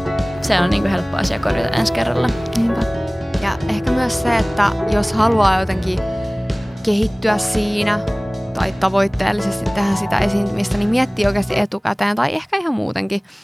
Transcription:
Already playing: C#4 F#4 A4 B4 E5
0.05 F#1 C#4 F#4 A4 E5
0.19 kick, snare, closed hi-hat
0.45 C#2 F#4, closed hi-hat, floor tom
0.57 C#4 F#4 A4 C#5
0.72 F#1, kick, closed hi-hat
0.97 C#4, closed hi-hat
1.24 kick, snare, closed hi-hat
1.37 floor tom
1.49 E1 E3 B3 E4 F#4 G4 B4, kick, closed hi-hat, floor tom
1.77 E4, closed hi-hat
2.03 closed hi-hat, floor tom
2.15 E1 E4 F#4 G4 A4
2.29 kick, snare, closed hi-hat
2.55 B1 E4, closed hi-hat, floor tom
2.68 E4 F#4 G4 C#5
2.81 E1, kick, closed hi-hat
2.94 D#4
3.07 closed hi-hat
3.21 C#4
3.34 kick, snare, closed hi-hat
3.48 floor tom
3.60 F#1 E3 D#4, closed hi-hat, floor tom
3.86 E1 E4 F#4 G4 B4, kick, closed hi-hat
4.14 closed hi-hat, floor tom
4.26 E1 D#4 E4 F#4 G4 B4
4.39 kick, snare, closed hi-hat
4.65 B1 E4, closed hi-hat, floor tom
4.79 E4 F#4 G4 G#4
4.86 A4
4.92 E1, kick, high tom
5.18 C#4, mid tom
5.32 mid tom
5.45 kick, mid tom
5.70 A1 B3, floor tom
5.84 floor tom
5.96 B1 B2 E4 A4 C#5 E5, kick, crash
6.24 closed hi-hat
6.37 B1
6.50 kick, snare, closed hi-hat
6.77 closed hi-hat
7.02 B1, kick, closed hi-hat
7.28 E4 A4 C#5 F#5, closed hi-hat
7.55 kick, snare, closed hi-hat
7.80 A1 E4 A4 C#5 E5, closed hi-hat
8.07 B1 B2 E4 A4 C#5 D#5, kick, closed hi-hat
8.34 closed hi-hat
8.48 B1
8.60 kick, snare, closed hi-hat
8.88 closed hi-hat
9.13 B1, kick, closed hi-hat
9.38 E4 A4 C#5 E5, closed hi-hat
9.66 E5 A5, kick, snare, closed hi-hat
9.80 G#5 C#6
9.92 A1 F#5 B5, closed hi-hat
10.06 E5 A5
10.19 B1 B2 F#4 G4 B4 E5, kick, closed hi-hat
10.46 closed hi-hat
10.58 B1
10.71 kick, snare, closed hi-hat
10.98 closed hi-hat
11.24 B1, kick, closed hi-hat
11.50 F#4 G4 B4 E5, closed hi-hat

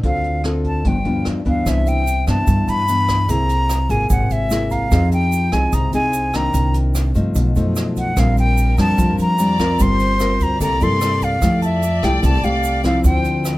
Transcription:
0.03 D2 D3 C4 F4 A4 F5, kick, closed hi-hat
0.24 closed hi-hat
0.44 C4 F4 A4, cross-stick, closed hi-hat
0.64 A5, kick, closed hi-hat
0.85 G1 G2 F3 B3 D4 G5, kick, closed hi-hat
1.05 D2 F3 B3 D4, closed hi-hat
1.25 E2, cross-stick, closed hi-hat
1.45 D2 E3 B3 D4 F5, kick, closed hi-hat
1.66 C2 C3 E5, kick, cross-stick, closed hi-hat, shaker
1.87 E5 G5, closed hi-hat, shaker
2.02 G5
2.07 closed hi-hat, shaker
2.27 G2 E3 B3 D4 A5, kick, cross-stick, closed hi-hat, shaker
2.47 G2, kick, closed hi-hat, shaker
2.68 G2 A5 B5, closed hi-hat, shaker
2.88 E3 B3 D4, closed hi-hat, shaker
3.08 kick, cross-stick, closed hi-hat, shaker
3.29 C2 C3 A#3 E4 G#4 A#5, kick, closed hi-hat, shaker
3.49 closed hi-hat, shaker
3.69 cross-stick, closed hi-hat, shaker
3.89 G#1 A#3 E4 G#4 G#5, kick, closed hi-hat, shaker
4.10 G#1 C3 F#5 G#5, kick, closed hi-hat, shaker
4.30 G#1 E5, closed hi-hat, shaker
4.50 A#3 E4 G#4, cross-stick, closed hi-hat, shaker
4.71 F5 A#5, kick, closed hi-hat, shaker
4.91 F2 F3 C4 D#4 G#4, kick, cross-stick, closed hi-hat, shaker
5.12 G5, closed hi-hat, shaker
5.32 closed hi-hat, shaker
5.52 C2 C4 D#4 G#4 G#5, kick, cross-stick, closed hi-hat, shaker
5.72 C2 C3 A#5 D#6, kick, closed hi-hat, shaker
5.93 C2 C4 D#4 G#4 G#5, closed hi-hat, shaker
6.13 closed hi-hat, shaker
6.34 D#3 A#3 D4 A#5, kick, cross-stick, closed hi-hat, shaker
6.54 C2 C3, kick, closed hi-hat, shaker
6.74 closed hi-hat, shaker
6.95 cross-stick, closed hi-hat, shaker
7.14 G2 F3 A3 D#4, kick, closed hi-hat, shaker
7.35 B1 B2, kick, closed hi-hat, shaker
7.56 F#2 F3 A3 D#4, closed hi-hat, shaker
7.76 cross-stick, closed hi-hat, shaker
7.96 F#5, kick, closed hi-hat, shaker
8.17 A#1 A#2 G3 C4 D4 A#4 F5, kick, cross-stick, closed hi-hat, shaker
8.37 G5, closed hi-hat, shaker
8.57 closed hi-hat, shaker
8.77 F2 G3 C4 D4 A5, kick, cross-stick, closed hi-hat, shaker
8.98 F2 F3, kick, closed hi-hat, shaker
9.18 F2 A#5, closed hi-hat, shaker
9.38 G3 C4 D4 D5 A#5, closed hi-hat, shaker
9.59 C4 F4 A#4, kick, cross-stick, closed hi-hat, shaker
9.78 G1 G3 C5 C6, kick, closed hi-hat, shaker
10.00 closed hi-hat, shaker
10.19 C4 F4 A#4, cross-stick, closed hi-hat, shaker
10.40 D2 A#5, kick, closed hi-hat, shaker
10.60 C2 C3 A#3 E4 A4 D5 A#5, kick, closed hi-hat, shaker
10.81 G2 A#3 E4 A4 C6, closed hi-hat, shaker
11.01 A#3 E4 A4, cross-stick, closed hi-hat, shaker
11.22 F5, kick, closed hi-hat, shaker
11.42 F2 F3 A3 E4 G4 D5, kick, cross-stick, closed hi-hat, shaker
11.62 E5 A5, closed hi-hat, shaker
11.82 closed hi-hat, shaker
12.03 C2 A3 E4 G4 G5, kick, cross-stick, closed hi-hat, shaker
12.23 C2 C3 A5, kick, closed hi-hat, shaker
12.43 C2 A3 G4 F5, closed hi-hat, shaker
12.63 closed hi-hat, shaker
12.84 F3 C4 E4 F5, kick, cross-stick, closed hi-hat, shaker
13.04 D2 D3 C5 G5, kick, closed hi-hat, shaker
13.25 closed hi-hat, shaker
13.45 B4, cross-stick, closed hi-hat, shaker

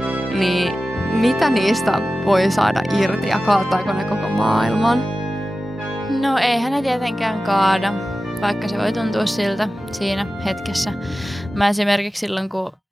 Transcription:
Already playing: C2 C3 E3 G3 C4 C5
0.00 C4 G4 E5
0.29 G3 G5
0.60 A3
0.65 A5
0.96 F1 F2 C4 G4
2.87 A3 C4 G4 A5
3.21 A3 A5
3.37 A4
3.52 C4 C6
3.85 G#1 D#3 G#3 C4 A#4 G#5
5.77 G#3 C4 A#4 G#5
6.76 A#1 F3 A#3 D4 A#4 F5
8.21 D3 D5
8.73 D3 D4 A#4 D5
9.76 F1 F2 F3 A3 C4 A4 C5 F5
9.84 F2
9.93 F2
10.00 F2
10.09 F2
10.17 F2
10.26 F2
10.32 F2
10.39 F2
10.48 F2
10.57 F2
10.64 F2
10.72 F2
10.81 F2
10.89 F2
10.97 F2
11.04 F2
11.12 F2
11.19 F2
11.28 F2
11.36 F2
11.44 F2
11.52 F2

